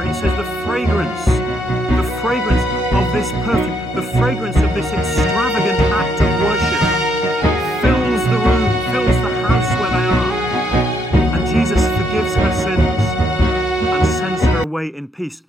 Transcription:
Already playing: D#3 F#3 F#4 F#5
0.03 D#2 F#3 D#4
0.23 D#2 F#3 D#4, taiko
0.64 D#2 F#3 D#4
0.85 D#2 F3 F#3 D#4 F4 F5
1.27 B1 B2 D#3 F#3 D#4 F#4 F#5, taiko
1.47 B2 F#3 C#4
1.68 B1 B2 F#3 D#4
1.88 B2 F#3 D#4, taiko
2.09 B4 B5
2.29 B2 F#3 D#4
2.49 B1 B2 F#3 D#4, taiko
2.69 B2 F#3 C#4
2.90 B1 B2 F#3 D#4, taiko
3.12 B2 F#3 C#4
3.32 B1 B2 F#3 D#4
3.52 B2 F#3 D#4, taiko
3.94 B2 F#3 D#4
4.13 B1 B2 F#3 D#4
4.55 D#2 D#3 F#3 D#4 A#4 F#5 A#5, taiko
4.75 D#3 F#3 C#4
4.96 D#2 D#3 F#3 D#4
5.16 D#3 F#3 D#4, taiko
5.57 D#3 F#3 D#4
5.78 D#2 D#3 F#3 D#4, taiko
5.99 D#3 F#3 C#4
6.19 D#2 D#3 F#3 D#4 A#4 A#5, taiko
6.39 D#3 F#3 C#4
6.60 D#2 D#3 F#3 D#4
6.81 D#3 F#3 D#4, taiko
7.22 D#3 F#3 D#4
7.43 D#2 D#3 F#3 D#4 G#4 G#5
7.83 B1 B2 D#3 F#3 D#4 F#4 F#5, taiko
8.04 B2 F#3 C#4
8.25 B1 B2 F#3 D#4
8.44 B2 F#3 D#4, taiko
8.67 taiko low-mid
8.86 B2 F#3 D#4
9.07 B1 B2 F#3 D#4, taiko
9.28 B2 F#3 C#4
9.48 B1 B2 F#3 D#4 F#4 F#5, taiko
9.68 B2 F#3 C#4, taiko low-mid
9.89 B1 B2 F#3 D#4
10.10 B2 F#3 D#4, taiko
10.30 G#4 G#5
10.52 B2 F#3 D#4
10.71 B1 B2 F#3 D#4
11.13 D#2 D#3 F#3 D#4 F#4 F#5, taiko
11.34 D#2 F#3 C#4
11.54 D#2 F#3 D#4
11.75 D#2 F#3 D#4, taiko
11.96 taiko low-mid
12.16 D#2 F#3 D#4
12.36 D#2 F#3 D#4, taiko
12.57 D#2 F#3 C#4
12.76 D#2 F#3 D#4 F#4 F#5, taiko
12.97 D#2 F#3 C#4, taiko low-mid
13.18 D#2 F#3 D#4
13.39 D#2 F#3 D#4, taiko
13.80 D#2 F#3 D#4
14.01 D#2 F#3 D#4
14.42 B1 B2 D#3 F#3 D#4 B4 F#5 B5, taiko

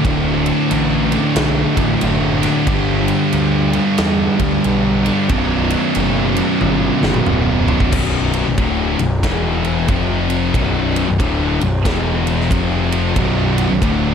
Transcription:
0.04 D1 D2 A2 D3 F#3 A3 D4, kick, ride
0.46 ride
0.71 A1, ride
1.12 D2 A2 D3, ride
1.36 B1, snare, ride
1.76 A1 D2 A2 D3, kick, ride
2.01 F#1 D2 A2 D3, ride
2.42 D2 A2 D3 F#3 A3 D4, snare, ride
2.65 G1 G2 D3 G3 B3 D4 G4, kick, ride
3.08 ride
3.32 D2, ride
3.73 G2 D3 G3, ride
3.98 E2, snare, ride
4.39 D2 G2 D3 G3, kick, ride
4.63 B1 G2 D3 G3, ride
5.04 G2 D3 G3 B3 D4 G4, ride
5.29 B0 B1 F#2 B2 F#3 D4, kick, ride
5.70 ride
5.95 F#1, ride
6.36 B1 F#2 B2, ride
6.61 G1, high tom
7.02 F#1 B1 F#2 B2, snare
7.14 mid tom
7.26 D1 B1 F#2 B2, mid tom
7.67 B1 F#2 B2 F#3 D4, floor tom
7.80 kick
7.92 B0 B1 F#2 B2, kick, crash
8.33 ride
8.46 B0 B1 F#2
8.58 D1 D2 A2 D3, kick, ride
8.99 B0 B1 F#2, ride
9.23 E1 E2 B2 E3, kick, snare, ride
9.65 ride
9.88 F1 F2 C3 F3, kick, ride
10.30 ride
10.54 B0 B1 F#2 B2, kick, ride
10.96 ride
11.07 B0 B1 F#2
11.19 D1 D2 A2 D3, kick, ride
11.60 B0 B1 F#2, ride
11.85 E1 E2 B2 E3, kick, snare, ride
12.27 ride
12.40 snare
12.50 F1 F2 C3 F3, kick, ride
12.92 ride
13.16 B0 B1 F#2 B2, kick, ride
13.58 ride
13.69 B0 B1 F#2
13.82 D1 D2 A2 D3, kick, ride

